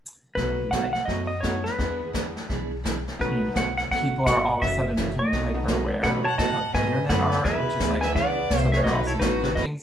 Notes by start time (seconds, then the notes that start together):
0.35 B1 B2 F#3 A3 D#4 F#4 B4, brush sweep, kick, snare
0.71 B2 F#3 A3 D#4 F#4 F#5, kick, snare, hi-hat pedal
0.93 F#5, snare
1.05 F#2 B2 F#3 A3 D#4 F#4 D#5, brush sweep, kick, snare
1.27 D#5
1.41 B2 F#3 A3 B3 D#4 F#4 C#5, kick, snare, hi-hat pedal
1.64 B4, snare
1.78 E2 E3 G#3 B3 D4 E4 G#4, brush sweep, kick, snare
2.13 E3 B3 D4 G#4, kick, snare, hi-hat pedal
2.37 snare
2.49 B1 E3 B3 D4 G#4, brush sweep, kick, snare
2.84 E3 B3 D4 G#4, kick, snare, hi-hat pedal
3.07 snare
3.19 B1 B2 F#3 A3 B3 D#4 F#4 B4, brush sweep, kick, snare
3.55 B1 B2 F#3 A3 D#4 F#4 F#5, kick, snare, hi-hat pedal
3.77 F#5, snare
3.91 A1 B2 F#3 A3 D#4 F#4 F#5, brush sweep, kick, snare
4.26 G#1 B2 F#3 A3 D#4 F#4 F#5, kick, snare, hi-hat pedal
4.61 F#1 C#3 E3 A3 C#4 F#4 E5, brush sweep, kick, snare
4.97 C#3 E3 A3 C#4 F#4, kick, snare, hi-hat pedal
5.19 D#5
5.32 B1 B2 F#3 A3 D#4 F#4, brush sweep, kick, snare
5.54 A3 B3 D#4 F#4
5.68 B2 F#3 A3 D#4 F#4, kick, snare, hi-hat pedal
6.02 B2 F#3 A3 B3 D#4 F#4 A4 B4 F#5, brush sweep, kick, snare
6.24 C#5 F#5 A5
6.38 A2 B2 F#3 A3 D#4 F#4 D#5 F#5 A5, kick, snare, hi-hat pedal
6.74 G#2 B2 F#3 A3 D#4 F#4 B4 D#5 G#5, brush sweep, kick, snare
7.09 F#2 B2 F#3 A3 D#4 F#4 A4 B4 F#5, kick, snare, hi-hat pedal
7.31 snare
7.44 E2 E3 B3 D4 G#4 B4 E5, brush sweep, kick, snare
7.79 D2 E3 B3 D4 G#4, kick, snare, hi-hat pedal
8.01 E3 G#3 B3 D4 E4 B4 E5 G#5, snare
8.14 C#2 E3 B3 D4 G#4 B4 D5 F#5, brush sweep, kick, snare
8.50 C2 E3 B3 D4 G#4, kick, snare, hi-hat pedal
8.58 C5
8.63 E5
8.72 G#4 C#5 E5, snare
8.84 B1 B2 F#3 A3 B3 D#4 F#4 B4 D#5, brush sweep, kick, snare
9.07 E4 A4 C#5
9.19 A1 B2 F#3 A3 D#4 F#4 B4, kick, snare, hi-hat pedal
9.43 snare
9.55 F#1 B2 F#3 A3 D#4 F#4 B4 D#5, brush sweep, kick, snare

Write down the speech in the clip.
like you know people are all of a sudden becoming hyper aware of, of internet art which is like so there are also like good things